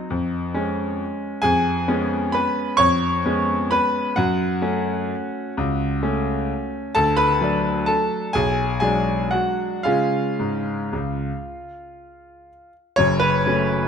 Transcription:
Already playing: D#5
0.10 F2
0.54 G#3 C#4
1.42 F2 G#4 G#5
1.88 G#3 B3 C#4
2.32 B4 B5
2.77 F2 C#5 C#6
3.25 G#3 B3 C#4
3.71 B4 B5
4.16 F#2 F#4 F#5
4.62 A3 C#4
5.57 C#2
6.03 A3 C#4
6.95 D2 A4 A5
7.17 B4 B5
7.41 F#3 A3 D4
7.86 A4 A5
8.33 B1 G#4 G#5
8.80 F#3 G#3 D4 G#4 G#5
9.31 F#4 F#5
9.83 C#3 G#3 C#4 F4 F5
10.39 G#2
10.93 C#2
12.96 F#1 F#2 C#5
13.20 B4
13.46 F#3 A3 C#4

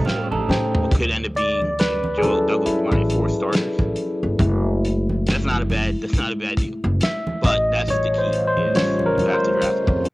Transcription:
Already playing: A2 C#3 G3 A3 C#4 G4 C5 F5
0.05 C4 F4, snare, muted conga
0.31 A1 D#4 A4, high conga
0.48 A2 A3 C#4 G4 C5 G5, snare
0.75 floor tom
0.91 D2, kick, closed hi-hat, low conga
1.35 D5, closed hi-hat, muted conga
1.62 high conga
1.79 B4, snare, closed hi-hat
2.04 high conga
2.18 G#4
2.22 F#3 C#4 E4 A4, closed hi-hat, muted conga, high conga, low conga
2.66 E4, muted upright bass stroke, closed hi-hat
2.92 A1, kick
3.09 closed hi-hat, muted conga
3.52 muted upright bass stroke, snare, closed hi-hat, muted conga
3.79 A1, kick, high conga
3.96 closed hi-hat
4.23 G1
4.39 F#1 G#3 A3 E4, kick, closed hi-hat, muted conga, low conga
4.85 closed hi-hat
5.10 high conga
5.27 snare, closed hi-hat, muted conga
5.51 high conga
5.70 open hi-hat, high conga, low conga
6.13 kick, closed hi-hat, muted conga
6.57 muted upright bass stroke, kick, closed hi-hat
6.84 F#1
7.00 E5, snare, closed hi-hat, muted conga
7.27 high conga
7.44 A1 D#5, kick, closed hi-hat
7.87 C#3 G3 A3 F4 C#5, closed hi-hat, muted conga, low conga
8.18 C5
8.33 closed hi-hat
8.47 C5
8.57 high conga
8.74 G3 C#4 F4 C#5, snare, closed hi-hat
8.99 high conga
9.06 A#4
9.18 closed hi-hat, muted conga, high conga, low conga
9.34 C5
9.61 muted upright bass stroke, closed hi-hat, muted conga
9.87 F2, kick
10.04 G3, closed hi-hat, muted conga

